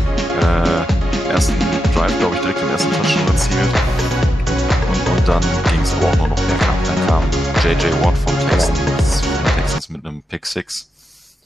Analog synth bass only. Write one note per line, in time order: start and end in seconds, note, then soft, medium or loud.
3.27 3.49 B1 loud
3.51 3.85 B1 loud
3.87 4.08 B1 loud
4.11 4.44 B1 loud
4.47 4.68 B1 loud
5.06 5.16 B1 loud
5.18 5.39 F#1 loud
5.42 5.75 F#1 loud
5.77 5.99 F#1 medium
6.01 6.35 F#1 loud
6.37 6.58 F#1 loud
6.61 6.94 F#2 loud
6.96 7.06 F#2 medium
7.08 7.30 C#2 loud
7.32 7.66 C#2 loud
7.68 7.89 C#2 loud
7.92 8.25 C#2 loud
8.28 8.49 C#2 loud
8.51 8.85 C#2 loud
8.87 8.97 C#2 medium
8.99 9.20 C#2 loud
9.23 9.56 C#2 loud
9.58 9.78 C#2 loud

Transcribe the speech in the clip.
äh, ersten Drive, glaube ich, direkt den ersten Touchdown erzielt. Und, und, und dann ging es aber auch nur noch bergab. Dann kam JJ Watt von genau. Texans, ja. von den Texans mit einem Pick Six.